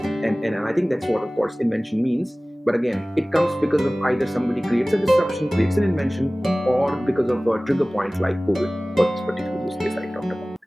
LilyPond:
\new Staff \with { instrumentName = "Nylon-string guitar" } { \time 3/4 \key g \major \tempo 4 = 70 << { <d' g'>4 <d' fis'>4. r8 | r8 c''8 b'4 g'16 a'16 c''16 b'16 | a'4 d''4. r8 | r8 d''8 c''4 a'4 | } \\ { <d a>2. | g,8 d8 g8 d8 g8 d'8 | fis,8 a8 fis8 d'8 a8 fis8 | fis,8 a8 fis8 d'8 a8 fis8 | } >> }